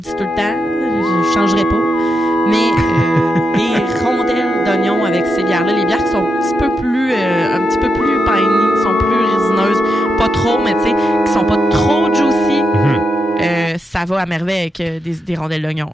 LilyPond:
<<
  \new Staff \with { instrumentName = "Flute" } { \time 4/4 \key e \major \tempo 4 = 71 gis''4 cis'''4 b''4. gis''8 | fis''4. e''8 gis''4. r8 | a''4 dis'''4 cis'''4. a''8 | gis''4. fis''8 gis''4. r8 | }
  \new Staff \with { instrumentName = "Oboe" } { \time 4/4 \key e \major gis'1 | gis'2.~ gis'8 r8 | a'1 | b'2.~ b'8 r8 | }
  \new Staff \with { instrumentName = "Clarinet" } { \time 4/4 \key e \major e'1 | e'2.~ e'8 r8 | e'1 | e'2.~ e'8 r8 | }
  \new Staff \with { instrumentName = "French horn" } { \time 4/4 \key e \major b1 | b2.~ b8 r8 | a1 | gis2.~ gis8 r8 | }
  \new Staff \with { instrumentName = "Bassoon" } { \clef bass \time 4/4 \key e \major e,1 | cis,2.~ cis,8 r8 | fis,1 | gis,2.~ gis,8 r8 | }
>>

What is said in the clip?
dis tout le temps, je changerai pas, mais euh, des rondelles d'oignon avec ces bières-là, les bières qui sont un petit peu plus, euh, un petit peu plus piney, qui sont plus résineuses, pas trop, mais tu sais, qui sont pas trop juicy, Mhm. euh, ça va à merveille avec euh, des, des rondelles d'oignon.